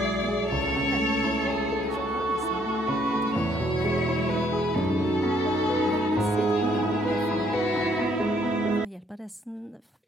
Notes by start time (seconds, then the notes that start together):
Already playing: B1 B2 G#3 E4 G#4 D5
0.04 E5
0.28 G#4
0.49 C#2 A4 C#5
0.76 C#3
0.99 A3
1.24 E4
1.46 G#4 C#5
1.72 A4
1.94 F#4 A4 C#5
2.20 A4
2.43 E4
2.65 A3
2.87 C#3 B4
3.13 A3
3.36 E2 E4 C#5
3.60 B2
3.85 G#3
4.08 E4
4.29 B4
4.52 G#4
4.75 F#2 D#4 A4
4.99 F#3
5.22 B3 C#4
5.45 D#4
5.69 D#4 B4
5.92 D#4
6.14 G#2 E4 G#4
6.38 G#3
6.61 B3
6.83 E4
7.05 G#4 B4
7.31 E4
7.53 F#4 B4
7.76 E4
7.99 B3
8.20 G#3
8.43 B3
8.65 G#3